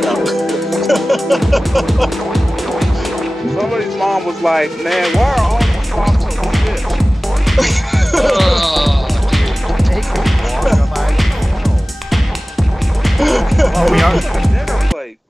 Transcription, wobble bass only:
0, 0, Header, 1, 2, 480
1, 0, Start_track
1, 0, Key_signature, 1, "minor"
1, 0, Tempo, 465116
1, 1468, Time_signature, 4, 2, 24, 8
1, 15400, End_track
2, 0, Start_track
2, 0, Title_t, "Wobble bass"
2, 0, Program_c, 0, 39
2, 0, Note_on_c, 0, 31, 94
2, 250, Note_off_c, 0, 31, 0
2, 747, Note_on_c, 0, 28, 93
2, 860, Note_off_c, 0, 28, 0
2, 1361, Note_on_c, 0, 28, 98
2, 1450, Note_off_c, 0, 28, 0
2, 1467, Note_on_c, 0, 28, 96
2, 1580, Note_off_c, 0, 28, 0
2, 1601, Note_on_c, 0, 30, 93
2, 1820, Note_off_c, 0, 30, 0
2, 1842, Note_on_c, 0, 31, 93
2, 2060, Note_off_c, 0, 31, 0
2, 2081, Note_on_c, 0, 28, 94
2, 2300, Note_off_c, 0, 28, 0
2, 2322, Note_on_c, 0, 28, 97
2, 2540, Note_off_c, 0, 28, 0
2, 2562, Note_on_c, 0, 28, 92
2, 3020, Note_off_c, 0, 28, 0
2, 3042, Note_on_c, 0, 28, 99
2, 3260, Note_off_c, 0, 28, 0
2, 3281, Note_on_c, 0, 28, 94
2, 3370, Note_off_c, 0, 28, 0
2, 5307, Note_on_c, 0, 28, 92
2, 5420, Note_off_c, 0, 28, 0
2, 5441, Note_on_c, 0, 30, 97
2, 5660, Note_off_c, 0, 30, 0
2, 5682, Note_on_c, 0, 31, 97
2, 5900, Note_off_c, 0, 31, 0
2, 5922, Note_on_c, 0, 28, 95
2, 6140, Note_off_c, 0, 28, 0
2, 6162, Note_on_c, 0, 28, 99
2, 6380, Note_off_c, 0, 28, 0
2, 6401, Note_on_c, 0, 28, 95
2, 6860, Note_off_c, 0, 28, 0
2, 6882, Note_on_c, 0, 28, 104
2, 7100, Note_off_c, 0, 28, 0
2, 7121, Note_on_c, 0, 28, 91
2, 7210, Note_off_c, 0, 28, 0
2, 7467, Note_on_c, 0, 31, 95
2, 7930, Note_off_c, 0, 31, 0
2, 8427, Note_on_c, 0, 28, 96
2, 8540, Note_off_c, 0, 28, 0
2, 9041, Note_on_c, 0, 28, 96
2, 9130, Note_off_c, 0, 28, 0
2, 9147, Note_on_c, 0, 28, 96
2, 9260, Note_off_c, 0, 28, 0
2, 9281, Note_on_c, 0, 30, 98
2, 9500, Note_off_c, 0, 30, 0
2, 9521, Note_on_c, 0, 31, 98
2, 9740, Note_off_c, 0, 31, 0
2, 9761, Note_on_c, 0, 28, 94
2, 9980, Note_off_c, 0, 28, 0
2, 10001, Note_on_c, 0, 28, 104
2, 10220, Note_off_c, 0, 28, 0
2, 10241, Note_on_c, 0, 28, 93
2, 10700, Note_off_c, 0, 28, 0
2, 10721, Note_on_c, 0, 28, 102
2, 10940, Note_off_c, 0, 28, 0
2, 10961, Note_on_c, 0, 28, 96
2, 11050, Note_off_c, 0, 28, 0
2, 11307, Note_on_c, 0, 31, 102
2, 11770, Note_off_c, 0, 31, 0
2, 11787, Note_on_c, 0, 28, 102
2, 12010, Note_off_c, 0, 28, 0
2, 12507, Note_on_c, 0, 28, 101
2, 12730, Note_off_c, 0, 28, 0
2, 12987, Note_on_c, 0, 28, 98
2, 13100, Note_off_c, 0, 28, 0
2, 13122, Note_on_c, 0, 30, 95
2, 13340, Note_off_c, 0, 30, 0
2, 13362, Note_on_c, 0, 31, 90
2, 13580, Note_off_c, 0, 31, 0
2, 13602, Note_on_c, 0, 28, 97
2, 13820, Note_off_c, 0, 28, 0
2, 13842, Note_on_c, 0, 28, 100
2, 14060, Note_off_c, 0, 28, 0
2, 14082, Note_on_c, 0, 28, 93
2, 14540, Note_off_c, 0, 28, 0
2, 14562, Note_on_c, 0, 28, 105
2, 14780, Note_off_c, 0, 28, 0
2, 14802, Note_on_c, 0, 28, 96
2, 14890, Note_off_c, 0, 28, 0
2, 15147, Note_on_c, 0, 31, 100
2, 15400, Note_off_c, 0, 31, 0
2, 15400, End_track
0, 0, End_of_file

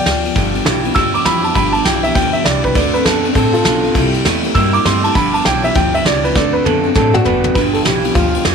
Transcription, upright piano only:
0, 0, Header, 1, 2, 480
1, 0, Start_track
1, 0, Tempo, 299850
1, 571, Time_signature, 4, 2, 24, 8
1, 13672, End_track
2, 0, Start_track
2, 0, Title_t, "Upright piano"
2, 0, Program_c, 0, 0
2, 0, Note_on_c, 0, 74, 92
2, 0, Note_on_c, 0, 79, 95
2, 1279, Note_off_c, 0, 74, 0
2, 1302, Note_off_c, 0, 79, 0
2, 1516, Note_on_c, 0, 88, 101
2, 1813, Note_off_c, 0, 88, 0
2, 1827, Note_on_c, 0, 86, 93
2, 2001, Note_on_c, 0, 83, 98
2, 2004, Note_off_c, 0, 86, 0
2, 2295, Note_off_c, 0, 83, 0
2, 2305, Note_on_c, 0, 81, 81
2, 2474, Note_on_c, 0, 83, 98
2, 2483, Note_off_c, 0, 81, 0
2, 2759, Note_on_c, 0, 81, 102
2, 2771, Note_off_c, 0, 83, 0
2, 2949, Note_off_c, 0, 81, 0
2, 2951, Note_on_c, 0, 79, 87
2, 3250, Note_off_c, 0, 79, 0
2, 3254, Note_on_c, 0, 76, 100
2, 3437, Note_off_c, 0, 76, 0
2, 3438, Note_on_c, 0, 79, 95
2, 3728, Note_on_c, 0, 76, 93
2, 3734, Note_off_c, 0, 79, 0
2, 3908, Note_on_c, 0, 74, 98
2, 3914, Note_off_c, 0, 76, 0
2, 4209, Note_off_c, 0, 74, 0
2, 4232, Note_on_c, 0, 71, 105
2, 4406, Note_on_c, 0, 74, 90
2, 4407, Note_off_c, 0, 71, 0
2, 4698, Note_off_c, 0, 74, 0
2, 4699, Note_on_c, 0, 71, 108
2, 4877, Note_on_c, 0, 69, 94
2, 4880, Note_off_c, 0, 71, 0
2, 5173, Note_off_c, 0, 69, 0
2, 5363, Note_on_c, 0, 69, 88
2, 5638, Note_off_c, 0, 69, 0
2, 5654, Note_on_c, 0, 65, 93
2, 5663, Note_on_c, 0, 69, 102
2, 6499, Note_off_c, 0, 65, 0
2, 6539, Note_off_c, 0, 69, 0
2, 7279, Note_on_c, 0, 88, 97
2, 7575, Note_off_c, 0, 88, 0
2, 7575, Note_on_c, 0, 86, 109
2, 7758, Note_off_c, 0, 86, 0
2, 7770, Note_on_c, 0, 84, 91
2, 8060, Note_off_c, 0, 84, 0
2, 8064, Note_on_c, 0, 81, 96
2, 8239, Note_on_c, 0, 83, 100
2, 8243, Note_off_c, 0, 81, 0
2, 8535, Note_off_c, 0, 83, 0
2, 8541, Note_on_c, 0, 81, 98
2, 8721, Note_off_c, 0, 81, 0
2, 8735, Note_on_c, 0, 79, 102
2, 9023, Note_off_c, 0, 79, 0
2, 9032, Note_on_c, 0, 76, 101
2, 9207, Note_off_c, 0, 76, 0
2, 9212, Note_on_c, 0, 79, 94
2, 9502, Note_off_c, 0, 79, 0
2, 9516, Note_on_c, 0, 76, 102
2, 9689, Note_off_c, 0, 76, 0
2, 9701, Note_on_c, 0, 74, 108
2, 9986, Note_off_c, 0, 74, 0
2, 9994, Note_on_c, 0, 71, 95
2, 10168, Note_off_c, 0, 71, 0
2, 10169, Note_on_c, 0, 74, 106
2, 10454, Note_on_c, 0, 71, 104
2, 10460, Note_off_c, 0, 74, 0
2, 10638, Note_off_c, 0, 71, 0
2, 10641, Note_on_c, 0, 69, 88
2, 10936, Note_off_c, 0, 69, 0
2, 11133, Note_on_c, 0, 69, 104
2, 11420, Note_on_c, 0, 62, 89
2, 11422, Note_off_c, 0, 69, 0
2, 11434, Note_on_c, 0, 66, 120
2, 11605, Note_on_c, 0, 71, 107
2, 12040, Note_off_c, 0, 62, 0
2, 12052, Note_off_c, 0, 71, 0
2, 12074, Note_off_c, 0, 66, 0
2, 12076, Note_on_c, 0, 71, 102
2, 12156, Note_off_c, 0, 71, 0
2, 12380, Note_on_c, 0, 69, 99
2, 12460, Note_off_c, 0, 69, 0
2, 12572, Note_on_c, 0, 67, 93
2, 13019, Note_off_c, 0, 67, 0
2, 13036, Note_on_c, 0, 65, 95
2, 13490, Note_off_c, 0, 65, 0
2, 13672, End_track
0, 0, End_of_file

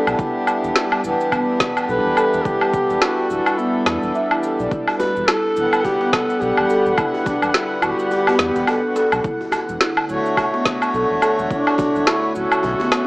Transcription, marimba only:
0, 0, Header, 1, 2, 480
1, 0, Start_track
1, 0, Tempo, 566038
1, 157, Time_signature, 4, 2, 24, 8
1, 11082, End_track
2, 0, Start_track
2, 0, Title_t, "Marimba"
2, 0, Program_c, 0, 12
2, 0, Note_on_c, 0, 69, 100
2, 148, Note_off_c, 0, 69, 0
2, 160, Note_on_c, 0, 64, 83
2, 628, Note_off_c, 0, 64, 0
2, 638, Note_on_c, 0, 64, 84
2, 868, Note_off_c, 0, 64, 0
2, 880, Note_on_c, 0, 64, 78
2, 958, Note_off_c, 0, 64, 0
2, 1119, Note_on_c, 0, 59, 92
2, 1588, Note_off_c, 0, 59, 0
2, 1599, Note_on_c, 0, 69, 86
2, 1678, Note_off_c, 0, 69, 0
2, 1841, Note_on_c, 0, 69, 105
2, 2069, Note_off_c, 0, 69, 0
2, 2078, Note_on_c, 0, 64, 81
2, 2548, Note_off_c, 0, 64, 0
2, 2559, Note_on_c, 0, 64, 83
2, 2788, Note_off_c, 0, 64, 0
2, 2797, Note_on_c, 0, 64, 70
2, 2876, Note_off_c, 0, 64, 0
2, 3038, Note_on_c, 0, 59, 85
2, 3163, Note_off_c, 0, 59, 0
2, 3519, Note_on_c, 0, 76, 103
2, 3597, Note_off_c, 0, 76, 0
2, 3655, Note_on_c, 0, 64, 99
2, 3751, Note_off_c, 0, 64, 0
2, 3757, Note_on_c, 0, 69, 73
2, 3890, Note_off_c, 0, 69, 0
2, 3898, Note_on_c, 0, 74, 74
2, 3988, Note_off_c, 0, 74, 0
2, 3997, Note_on_c, 0, 64, 81
2, 4467, Note_off_c, 0, 64, 0
2, 4478, Note_on_c, 0, 64, 82
2, 4708, Note_off_c, 0, 64, 0
2, 4719, Note_on_c, 0, 64, 76
2, 4798, Note_off_c, 0, 64, 0
2, 5097, Note_on_c, 0, 59, 78
2, 5427, Note_off_c, 0, 59, 0
2, 5438, Note_on_c, 0, 69, 90
2, 5517, Note_off_c, 0, 69, 0
2, 5679, Note_on_c, 0, 69, 101
2, 5908, Note_off_c, 0, 69, 0
2, 5919, Note_on_c, 0, 64, 81
2, 6388, Note_off_c, 0, 64, 0
2, 6399, Note_on_c, 0, 64, 83
2, 6628, Note_off_c, 0, 64, 0
2, 6638, Note_on_c, 0, 64, 70
2, 6717, Note_off_c, 0, 64, 0
2, 7018, Note_on_c, 0, 59, 78
2, 7348, Note_off_c, 0, 59, 0
2, 7356, Note_on_c, 0, 69, 84
2, 7436, Note_off_c, 0, 69, 0
2, 7596, Note_on_c, 0, 69, 107
2, 7827, Note_off_c, 0, 69, 0
2, 7836, Note_on_c, 0, 64, 83
2, 8306, Note_off_c, 0, 64, 0
2, 8316, Note_on_c, 0, 64, 88
2, 8546, Note_off_c, 0, 64, 0
2, 8556, Note_on_c, 0, 64, 72
2, 8636, Note_off_c, 0, 64, 0
2, 8934, Note_on_c, 0, 59, 75
2, 9266, Note_off_c, 0, 59, 0
2, 9277, Note_on_c, 0, 69, 91
2, 9356, Note_off_c, 0, 69, 0
2, 9516, Note_on_c, 0, 69, 104
2, 9747, Note_off_c, 0, 69, 0
2, 9756, Note_on_c, 0, 64, 84
2, 10227, Note_off_c, 0, 64, 0
2, 10238, Note_on_c, 0, 64, 86
2, 10467, Note_off_c, 0, 64, 0
2, 10477, Note_on_c, 0, 64, 75
2, 10556, Note_off_c, 0, 64, 0
2, 10858, Note_on_c, 0, 59, 82
2, 10948, Note_off_c, 0, 59, 0
2, 11082, End_track
0, 0, End_of_file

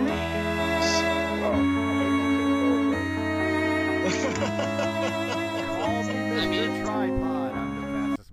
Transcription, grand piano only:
0, 0, Header, 1, 2, 480
1, 0, Start_track
1, 0, Key_signature, 4, "minor"
1, 0, Tempo, 947867
1, 773, Time_signature, 6, 3, 24, 8
1, 2204, Tempo, 991736
1, 2684, Tempo, 1056338
1, 3164, Tempo, 1153846
1, 3895, End_track
2, 0, Start_track
2, 0, Title_t, "Grand piano"
2, 0, Program_c, 0, 0
2, 0, Control_c, 0, 64, 127
2, 0, Note_on_c, 0, 40, 53
2, 0, Note_on_c, 0, 56, 39
2, 0, Note_on_c, 0, 64, 41
2, 49, Note_off_c, 0, 40, 0
2, 49, Note_on_c, 0, 40, 54
2, 56, Control_c, 0, 64, 0
2, 57, Note_off_c, 0, 56, 0
2, 61, Note_off_c, 0, 64, 0
2, 128, Control_c, 0, 64, 127
2, 173, Note_on_c, 0, 56, 39
2, 297, Note_on_c, 0, 61, 40
2, 367, Note_off_c, 0, 56, 0
2, 414, Note_on_c, 0, 56, 40
2, 488, Note_off_c, 0, 61, 0
2, 536, Note_on_c, 0, 61, 42
2, 606, Note_off_c, 0, 56, 0
2, 655, Note_on_c, 0, 56, 39
2, 726, Note_off_c, 0, 61, 0
2, 754, Note_off_c, 0, 40, 0
2, 773, Note_off_c, 0, 56, 0
2, 773, Note_on_c, 0, 42, 55
2, 781, Control_c, 0, 64, 0
2, 851, Control_c, 0, 64, 127
2, 892, Note_on_c, 0, 57, 41
2, 1012, Note_on_c, 0, 61, 42
2, 1082, Note_off_c, 0, 57, 0
2, 1128, Note_on_c, 0, 57, 38
2, 1200, Note_off_c, 0, 61, 0
2, 1247, Note_on_c, 0, 61, 39
2, 1317, Note_off_c, 0, 57, 0
2, 1367, Note_on_c, 0, 57, 38
2, 1436, Note_off_c, 0, 61, 0
2, 1463, Note_off_c, 0, 42, 0
2, 1485, Note_off_c, 0, 57, 0
2, 1485, Note_on_c, 0, 42, 52
2, 1493, Control_c, 0, 64, 0
2, 1565, Control_c, 0, 64, 127
2, 1604, Note_on_c, 0, 57, 37
2, 1721, Note_on_c, 0, 66, 37
2, 1797, Note_off_c, 0, 57, 0
2, 1844, Note_on_c, 0, 57, 39
2, 1915, Note_off_c, 0, 66, 0
2, 1965, Note_on_c, 0, 66, 37
2, 2035, Note_off_c, 0, 57, 0
2, 2086, Note_on_c, 0, 57, 39
2, 2156, Note_off_c, 0, 66, 0
2, 2184, Note_off_c, 0, 42, 0
2, 2202, Note_on_c, 0, 44, 47
2, 2205, Note_off_c, 0, 57, 0
2, 2212, Control_c, 0, 64, 0
2, 2288, Control_c, 0, 64, 127
2, 2318, Note_on_c, 0, 61, 41
2, 2438, Note_on_c, 0, 64, 40
2, 2510, Note_off_c, 0, 61, 0
2, 2559, Note_on_c, 0, 61, 36
2, 2634, Note_off_c, 0, 64, 0
2, 2685, Note_on_c, 0, 64, 36
2, 2754, Note_off_c, 0, 61, 0
2, 2800, Note_on_c, 0, 61, 34
2, 2875, Note_off_c, 0, 64, 0
2, 2903, Note_off_c, 0, 44, 0
2, 2921, Note_off_c, 0, 61, 0
2, 2924, Note_on_c, 0, 44, 44
2, 2931, Control_c, 0, 64, 0
2, 3009, Control_c, 0, 64, 127
2, 3042, Note_on_c, 0, 60, 34
2, 3166, Note_on_c, 0, 66, 32
2, 3231, Note_off_c, 0, 60, 0
2, 3277, Note_on_c, 0, 60, 33
2, 3346, Note_off_c, 0, 66, 0
2, 3389, Note_on_c, 0, 66, 33
2, 3462, Note_off_c, 0, 60, 0
2, 3511, Note_on_c, 0, 60, 31
2, 3582, Note_off_c, 0, 66, 0
2, 3617, Note_off_c, 0, 44, 0
2, 3632, Note_on_c, 0, 37, 42
2, 3634, Note_off_c, 0, 60, 0
2, 3643, Control_c, 0, 64, 0
2, 3721, Control_c, 0, 64, 127
2, 3757, Note_on_c, 0, 61, 33
2, 3880, Note_on_c, 0, 64, 34
2, 3895, Note_off_c, 0, 37, 0
2, 3895, Note_off_c, 0, 61, 0
2, 3895, Note_off_c, 0, 64, 0
2, 3895, End_track
0, 0, End_of_file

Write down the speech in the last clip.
days. Oh, I thought you were gonna say the third leg. Call me Mr. mean- Tripod. I'm the fastest